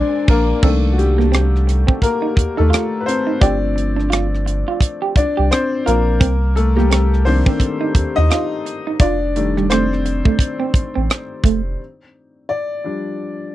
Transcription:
0.00 0.65 G#3 medium
0.00 0.65 C4 loud
0.00 0.60 D4 medium
0.00 0.64 D4 loud
0.00 0.60 A#4 medium
0.00 0.60 C5 medium
0.00 0.65 D5 loud
0.00 0.60 G#5 medium
0.28 0.53 A#1 loud
0.28 0.54 A#3 medium
0.28 0.54 A#4 medium
0.28 kick loud
0.28 crash medium
0.63 1.85 C2 loud
0.63 1.64 D#3 soft
0.63 0.91 A3 medium
0.63 1.64 A#3 soft
0.63 0.79 C4 medium
0.63 1.64 D4 medium
0.63 0.90 A4 medium
0.63 kick loud
0.63 crash medium
0.92 0.98 F#4 medium
0.98 1.99 G3 medium
0.98 2.06 G4 medium
0.98 muted clean electric guitar stroke soft
0.98 closed hi-hat medium
1.18 1.29 A#3 medium
1.18 cross-stick soft
1.32 1.48 C4 medium
1.32 cross-stick loud
1.32 closed hi-hat medium
1.56 cross-stick soft
1.67 muted clean electric guitar stroke soft
1.67 cross-stick soft
1.67 closed hi-hat medium
1.87 1.98 C4 medium
1.87 kick loud
2.02 2.55 A#3 medium
2.02 2.54 A#4 medium
2.02 kick medium
2.02 closed hi-hat medium
2.22 2.33 D#4 medium
2.36 2.46 D#2 soft
2.36 muted clean electric guitar stroke soft
2.36 kick medium
2.36 closed hi-hat medium
2.57 2.72 D#2 medium
2.57 2.99 A3 medium
2.57 2.68 D#4 medium
2.57 3.03 A4 medium
2.70 2.87 F4 medium
2.70 closed hi-hat medium
2.74 cross-stick loud
3.01 3.07 B4 medium
3.06 3.40 C4 medium
3.06 3.39 C5 medium
3.06 muted clean electric guitar stroke soft
3.06 closed hi-hat medium
3.27 3.38 D#4 medium
3.41 4.64 G1 loud
3.41 3.91 F3 soft
3.41 3.91 A3 soft
3.41 3.91 C4 medium
3.41 5.13 D4 medium
3.41 3.57 G4 medium
3.41 5.15 D5 medium
3.41 kick loud
3.41 closed hi-hat medium
3.76 muted clean electric guitar stroke soft
3.76 closed hi-hat medium
3.96 4.07 D4 medium
3.96 cross-stick soft
4.10 4.26 F4 medium
4.10 cross-stick loud
4.10 closed hi-hat medium
4.35 cross-stick soft
4.46 muted clean electric guitar stroke soft
4.46 closed hi-hat medium
4.68 4.78 F4 medium
4.80 kick medium
4.80 closed hi-hat medium
5.02 5.12 G4 medium
5.16 5.25 C2 soft
5.16 5.50 D4 medium
5.16 5.49 D5 medium
5.16 muted clean electric guitar stroke soft
5.16 kick medium
5.16 closed hi-hat medium
5.37 5.51 C2 medium
5.37 5.48 G4 medium
5.51 5.85 C4 medium
5.51 5.87 C5 medium
5.51 cross-stick loud
5.51 closed hi-hat medium
5.86 6.19 A#1 medium
5.86 6.53 A#3 medium
5.86 6.02 F4 medium
5.86 6.58 A#4 medium
5.86 closed hi-hat medium
6.20 7.43 C2 loud
6.20 6.36 C4 medium
6.20 kick loud
6.20 closed hi-hat medium
6.56 6.77 A3 medium
6.56 6.75 A4 medium
6.56 muted clean electric guitar stroke soft
6.56 closed hi-hat medium
6.76 7.23 G3 medium
6.76 6.87 A#3 medium
6.76 7.27 G4 medium
6.76 cross-stick soft
6.90 7.06 C4 medium
6.90 cross-stick loud
6.90 closed hi-hat medium
7.14 cross-stick soft
7.25 7.75 D#3 soft
7.25 7.75 A#3 soft
7.25 8.13 C4 medium
7.25 7.75 D4 medium
7.25 8.19 C5 medium
7.25 muted clean electric guitar stroke soft
7.25 cross-stick soft
7.25 open hi-hat soft
7.46 7.57 C4 medium
7.46 kick loud
7.60 kick medium
7.60 closed hi-hat medium
7.81 7.91 D#4 medium
7.95 8.04 D#2 soft
7.95 muted clean electric guitar stroke soft
7.95 kick medium
7.95 closed hi-hat medium
8.16 8.30 D#2 medium
8.16 8.27 D#4 medium
8.16 8.97 D#4 medium
8.16 9.02 D#5 loud
8.30 8.46 F4 medium
8.30 cross-stick loud
8.30 closed hi-hat medium
8.66 muted clean electric guitar stroke soft
8.66 closed hi-hat medium
8.87 8.97 D#4 medium
9.00 10.22 F1 loud
9.00 9.36 D4 medium
9.00 9.17 F4 medium
9.00 9.66 D5 loud
9.00 kick loud
9.00 closed hi-hat medium
9.36 10.36 D#3 soft
9.36 10.36 G3 soft
9.36 10.37 A3 soft
9.36 10.37 D4 medium
9.36 muted clean electric guitar stroke soft
9.36 closed hi-hat medium
9.57 9.67 G3 medium
9.57 cross-stick soft
9.70 9.86 A3 medium
9.70 11.41 C4 medium
9.70 11.40 C5 medium
9.70 cross-stick loud
9.70 closed hi-hat medium
9.93 cross-stick soft
10.06 muted clean electric guitar stroke soft
10.06 closed hi-hat medium
10.25 10.36 A3 medium
10.25 kick medium
10.39 kick medium
10.39 closed hi-hat medium
10.60 10.70 C4 medium
10.74 10.83 A1 soft
10.74 muted clean electric guitar stroke soft
10.74 kick medium
10.74 closed hi-hat medium
10.95 11.09 A1 medium
10.95 11.06 C4 medium
11.10 cross-stick loud
11.10 closed hi-hat medium
11.44 11.76 F1 medium
11.44 11.60 A3 medium
11.44 kick medium
11.44 closed hi-hat medium
12.49 13.55 D5 medium
12.84 13.55 F3 soft
12.84 13.55 G3 soft
12.84 13.55 D4 soft

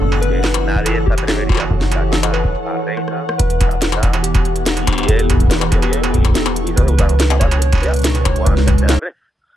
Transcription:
0.00 1.68 F#1 medium
0.00 3.38 E3 medium
0.00 1.37 B3 medium
0.00 2.55 E4 medium
0.00 0.22 A4 loud
0.00 2.55 F#5 medium
0.12 struck metal medium
0.20 0.87 B4 loud
0.20 4.75 C#5 medium
0.20 closed hi-hat soft
0.44 snare loud
0.44 struck metal medium
0.54 8.11 F#5 medium
0.54 closed hi-hat medium
0.54 struck metal medium
0.75 kick medium
0.85 1.07 A4 loud
0.85 closed hi-hat medium
0.85 struck metal medium
1.06 1.50 G4 medium
1.06 4.18 A4 medium
1.06 kick loud
1.18 closed hi-hat medium
1.18 struck metal medium
1.28 snare loud
1.48 1.98 F#4 medium
1.48 kick loud
1.48 struck metal soft
1.52 struck metal medium
1.55 struck metal medium
1.57 struck metal medium
1.60 struck metal medium
1.70 2.55 F#1 medium
1.70 kick medium
1.81 snare medium
1.92 closed hi-hat medium
1.92 struck metal medium
2.01 2.11 G4 medium
2.11 2.34 A4 loud
2.11 snare loud
2.23 closed hi-hat medium
2.23 struck metal loud
2.32 2.53 B4 loud
2.32 struck metal medium
2.44 kick medium
2.97 cross-stick medium
3.08 cross-stick medium
3.29 cross-stick medium
3.38 5.06 E1 medium
3.38 6.77 E3 medium
3.38 9.00 D4 medium
3.38 3.98 B4 medium
3.38 9.00 C#6 medium
3.38 kick loud
3.38 closed hi-hat loud
3.50 closed hi-hat soft
3.61 kick loud
3.61 closed hi-hat medium
3.61 struck metal medium
3.69 7.31 B3 loud
3.69 closed hi-hat soft
3.82 snare loud
3.82 closed hi-hat loud
3.92 closed hi-hat soft
3.92 struck metal medium
4.00 7.35 G4 medium
4.00 kick loud
4.00 closed hi-hat medium
4.00 struck metal medium
4.13 closed hi-hat soft
4.13 struck metal medium
4.23 4.83 G4 medium
4.23 closed hi-hat loud
4.34 kick loud
4.34 closed hi-hat soft
4.34 struck metal medium
4.45 closed hi-hat soft
4.56 closed hi-hat soft
4.66 snare loud
4.66 closed hi-hat medium
4.77 closed hi-hat soft
4.77 struck metal soft
4.87 kick medium
4.87 closed hi-hat medium
4.87 struck metal medium
4.87 struck metal soft
4.93 struck metal medium
4.98 closed hi-hat soft
4.98 struck metal medium
5.03 5.51 A4 medium
5.03 struck metal soft
5.08 6.75 E1 medium
5.08 kick loud
5.08 closed hi-hat loud
5.19 closed hi-hat soft
5.30 kick soft
5.30 closed hi-hat medium
5.30 struck metal medium
5.33 kick medium
5.37 kick medium
5.37 closed hi-hat soft
5.40 kick medium
5.44 kick medium
5.47 5.94 B4 medium
5.47 kick loud
5.47 snare loud
5.47 closed hi-hat loud
5.61 closed hi-hat soft
5.61 struck metal medium
5.72 kick loud
5.72 closed hi-hat medium
5.72 struck metal medium
5.82 closed hi-hat soft
5.82 struck metal medium
5.92 6.32 A4 loud
5.92 closed hi-hat loud
6.03 closed hi-hat soft
6.03 struck metal medium
6.14 kick medium
6.14 closed hi-hat soft
6.18 kick medium
6.21 kick medium
6.21 closed hi-hat soft
6.21 struck metal medium
6.25 kick medium
6.28 kick loud
6.32 6.78 A4 loud
6.32 kick loud
6.32 snare loud
6.32 closed hi-hat medium
6.46 closed hi-hat soft
6.46 struck metal medium
6.46 struck metal soft
6.56 closed hi-hat medium
6.67 closed hi-hat soft
6.76 8.44 C#2 medium
6.76 9.00 B2 medium
6.76 6.96 B4 loud
6.76 kick loud
6.76 closed hi-hat loud
6.88 closed hi-hat soft
6.97 7.41 B4 loud
6.97 kick loud
6.97 closed hi-hat medium
6.97 struck metal medium
7.09 9.00 G#3 medium
7.09 closed hi-hat soft
7.20 snare loud
7.20 closed hi-hat loud
7.25 9.00 C#5 medium
7.30 closed hi-hat soft
7.30 struck metal medium
7.39 7.84 C#5 loud
7.39 kick loud
7.39 closed hi-hat medium
7.39 struck metal medium
7.51 closed hi-hat soft
7.51 struck metal medium
7.62 closed hi-hat loud
7.70 9.00 E4 medium
7.70 kick loud
7.70 closed hi-hat soft
7.70 struck metal medium
7.75 struck metal medium
7.78 struck metal soft
7.80 8.26 B4 loud
7.80 closed hi-hat soft
7.80 struck metal soft
7.83 struck metal soft
7.86 struck metal soft
7.88 struck metal soft
7.91 closed hi-hat soft
7.91 struck metal soft
7.96 closed hi-hat soft
7.99 closed hi-hat soft
8.02 snare loud
8.02 closed hi-hat soft
8.04 closed hi-hat medium
8.07 closed hi-hat soft
8.09 closed hi-hat soft
8.12 closed hi-hat soft
8.15 closed hi-hat soft
8.15 struck metal soft
8.24 8.46 C#5 loud
8.24 kick medium
8.24 closed hi-hat medium
8.24 struck metal medium
8.24 struck metal soft
8.36 closed hi-hat soft
8.45 9.00 C#2 medium
8.45 8.89 B4 loud
8.45 kick loud
8.45 closed hi-hat medium
8.57 snare medium
8.68 kick loud
8.68 closed hi-hat medium
8.68 struck metal medium
8.71 kick medium
8.75 kick medium
8.75 closed hi-hat soft
8.87 9.00 C#5 loud
8.87 snare loud
8.87 closed hi-hat medium

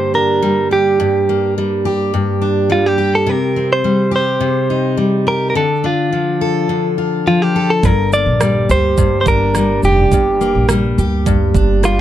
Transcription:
0.00 0.98 G2 medium
0.00 1.07 D3 medium
0.00 0.42 G3 medium
0.00 1.28 A#3 medium
0.00 0.71 G4 medium
0.00 0.15 C5 medium
0.14 2.40 D4 soft
0.14 0.68 A#4 medium
0.42 1.57 G3 medium
0.71 1.85 G4 medium
0.71 1.53 G4 medium
1.00 2.12 G2 medium
1.29 3.34 A#3 medium
1.58 2.69 G3 medium
1.85 2.98 G4 medium
2.14 3.33 G2 medium
2.41 3.33 D4 medium
2.70 3.84 G3 medium
2.70 2.86 F4 medium
2.86 3.15 G4 medium
2.98 4.11 G4 medium
3.15 3.29 A4 medium
3.27 4.39 C3 medium
3.27 3.72 A#4 medium
3.56 5.62 C4 soft
3.73 4.11 C5 medium
3.84 4.96 G3 medium
4.11 5.26 G4 medium
4.16 4.96 C5 medium
4.40 5.55 C3 medium
4.70 5.61 D#4 medium
4.97 5.61 G3 medium
5.27 5.61 G4 medium
5.27 5.48 A#4 medium
5.50 5.56 A#4 medium
5.55 6.69 D3 medium
5.55 5.86 A4 medium
5.84 8.12 D4 soft
5.84 6.95 F4 medium
6.13 7.26 F3 medium
6.41 7.54 A4 medium
6.69 10.19 D3 medium
6.98 7.89 F4 medium
7.27 7.90 F3 medium
7.27 7.42 F4 medium
7.42 7.71 G4 medium
7.56 7.90 A4 medium
7.70 7.85 A4 medium
7.83 8.23 G1 medium
7.83 8.96 G2 medium
7.83 8.13 A#4 medium
7.83 kick medium
7.83 shaker medium
8.12 10.40 A#3 medium
8.12 8.71 D5 medium
8.12 shaker soft
8.26 8.66 A#1 medium
8.41 9.55 G3 medium
8.41 cross-stick loud
8.41 shaker medium
8.69 9.22 D2 medium
8.69 9.84 G4 medium
8.69 9.20 C5 medium
8.69 shaker soft
8.98 10.12 G2 medium
8.98 kick medium
8.98 shaker medium
9.21 9.27 C5 medium
9.26 9.79 G1 medium
9.26 11.54 D4 soft
9.26 9.80 A#4 medium
9.26 kick medium
9.26 shaker soft
9.55 10.69 G3 medium
9.55 cross-stick medium
9.55 shaker medium
9.83 10.10 F1 medium
9.83 10.98 G4 medium
9.83 10.66 G4 medium
9.83 shaker soft
10.11 10.51 G1 medium
10.11 11.25 G2 medium
10.11 kick medium
10.11 shaker medium
10.41 12.00 A#3 soft
10.41 shaker soft
10.55 10.94 A#1 medium
10.69 11.83 G3 medium
10.69 cross-stick loud
10.69 shaker medium
10.98 11.51 D2 medium
10.98 12.00 G4 medium
10.98 shaker soft
11.26 12.00 G2 medium
11.26 kick medium
11.26 shaker medium
11.55 12.00 G1 medium
11.55 12.00 D4 soft
11.55 kick medium
11.55 shaker soft
11.83 12.00 G3 medium
11.83 11.99 F4 medium
11.83 cross-stick medium
11.83 shaker medium

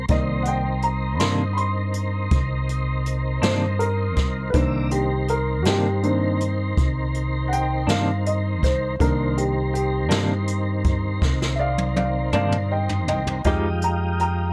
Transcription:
0.08 1.20 C2 medium
0.08 0.59 D#3 soft
0.08 0.59 A#3 soft
0.08 4.51 C4 medium
0.08 4.51 D#4 medium
0.08 4.51 A#4 medium
0.08 4.51 C5 medium
0.08 0.59 D5 soft
0.08 0.46 D#5 medium
0.08 kick medium
0.08 closed hi-hat medium
0.43 0.47 F#5 soft
0.43 closed hi-hat medium
0.48 0.83 G5 medium
0.82 1.19 A#5 medium
0.82 closed hi-hat medium
1.15 1.20 B5 soft
1.20 2.27 G2 medium
1.20 1.44 C3 medium
1.20 1.44 D#3 medium
1.20 1.43 A#3 medium
1.20 1.42 D4 medium
1.20 1.56 C6 medium
1.20 snare medium
1.20 closed hi-hat medium
1.53 1.58 B5 soft
1.53 3.02 C6 medium
1.57 closed hi-hat soft
1.94 closed hi-hat medium
2.31 3.39 C2 medium
2.31 kick loud
2.31 closed hi-hat medium
2.69 closed hi-hat medium
3.06 closed hi-hat medium
3.42 4.16 G2 medium
3.42 3.66 C3 soft
3.42 3.65 D#3 medium
3.42 3.65 A#3 medium
3.42 3.65 D4 medium
3.42 3.79 C5 medium
3.42 snare medium
3.42 closed hi-hat medium
3.79 4.52 A#4 medium
3.79 closed hi-hat medium
4.16 4.51 C2 medium
4.16 kick medium
4.16 snare soft
4.16 closed hi-hat medium
4.50 5.65 C2 medium
4.50 5.03 D#3 soft
4.50 5.03 A#3 soft
4.50 4.55 B4 medium
4.50 kick medium
4.50 closed hi-hat medium
4.54 4.90 C4 medium
4.54 5.04 D4 soft
4.54 4.90 A#4 medium
4.54 4.91 C5 medium
4.54 4.92 D5 medium
4.54 4.92 E5 medium
4.91 8.95 D#3 medium
4.91 8.96 C4 medium
4.91 5.28 G4 medium
4.91 8.96 A#4 medium
4.91 8.96 C5 medium
4.91 closed hi-hat medium
5.28 5.65 A#4 medium
5.28 closed hi-hat medium
5.63 6.73 G2 medium
5.63 5.88 A#3 medium
5.63 5.88 D4 medium
5.63 5.67 F#4 soft
5.63 snare loud
5.63 closed hi-hat medium
5.67 5.89 C3 soft
5.67 5.89 D#3 medium
5.67 6.02 G4 medium
6.03 6.36 D#3 soft
6.03 6.36 A#3 soft
6.03 6.75 C4 medium
6.03 6.37 D4 soft
6.03 closed hi-hat medium
6.41 closed hi-hat medium
6.77 7.85 C2 medium
6.77 kick medium
6.77 closed hi-hat medium
7.14 closed hi-hat soft
7.48 7.52 F#5 medium
7.53 7.88 G5 medium
7.53 closed hi-hat medium
7.87 8.62 G2 medium
7.87 8.11 C3 medium
7.87 8.11 D#3 medium
7.87 8.11 A#3 medium
7.87 8.10 D4 medium
7.87 8.25 F5 medium
7.87 snare medium
7.87 closed hi-hat medium
8.26 8.62 D#5 medium
8.26 closed hi-hat medium
8.62 8.97 C2 medium
8.62 9.00 C5 medium
8.62 kick medium
8.62 snare soft
8.62 closed hi-hat medium
8.99 10.11 C2 medium
8.99 9.49 D#3 soft
8.99 13.42 D#3 medium
8.99 9.49 A#3 soft
8.99 13.42 C4 medium
8.99 9.50 D4 soft
8.99 13.42 A#4 medium
8.99 9.37 A#4 medium
8.99 13.42 C5 medium
8.99 kick medium
8.99 closed hi-hat medium
9.38 9.72 G4 medium
9.38 closed hi-hat medium
9.74 11.19 G4 medium
9.74 closed hi-hat medium
10.09 11.18 G2 medium
10.09 10.33 C3 medium
10.09 10.33 D#3 medium
10.09 10.33 A#3 medium
10.09 10.32 D4 medium
10.09 snare loud
10.09 closed hi-hat medium
10.48 closed hi-hat medium
10.84 kick medium
10.84 closed hi-hat medium
11.22 12.30 C2 medium
11.22 kick loud
11.22 snare medium
11.42 snare soft
11.56 11.94 D5 medium
11.56 11.60 E5 soft
11.60 11.95 F5 medium
11.78 high tom medium
11.96 12.31 D5 medium
11.96 12.33 F5 medium
11.96 high tom medium
12.33 13.08 G2 medium
12.33 12.57 C3 soft
12.33 12.57 D#3 medium
12.33 12.56 A#3 medium
12.33 12.56 D4 medium
12.33 12.69 D5 medium
12.33 12.71 F5 medium
12.33 mid tom medium
12.52 mid tom medium
12.71 13.06 D#5 medium
12.71 13.07 G5 medium
12.89 floor tom medium
13.08 13.42 C2 medium
13.08 13.43 D#5 medium
13.08 13.45 G5 medium
13.08 floor tom medium
13.27 floor tom medium
13.44 14.53 F2 medium
13.44 13.68 F3 medium
13.44 14.53 F3 medium
13.44 14.53 G3 soft
13.44 13.68 G#3 medium
13.44 14.53 G#3 soft
13.44 14.53 D#4 soft
13.44 13.69 D#4 medium
13.44 14.53 F4 medium
13.44 14.53 G4 medium
13.44 13.69 G4 medium
13.44 14.53 D#5 medium
13.44 13.80 D#5 medium
13.44 13.82 G5 medium
13.44 kick loud
13.44 closed hi-hat medium
13.82 14.18 G5 medium
13.82 14.19 A#5 medium
13.82 closed hi-hat medium
14.19 14.53 G5 medium
14.19 14.53 A#5 medium
14.19 closed hi-hat medium

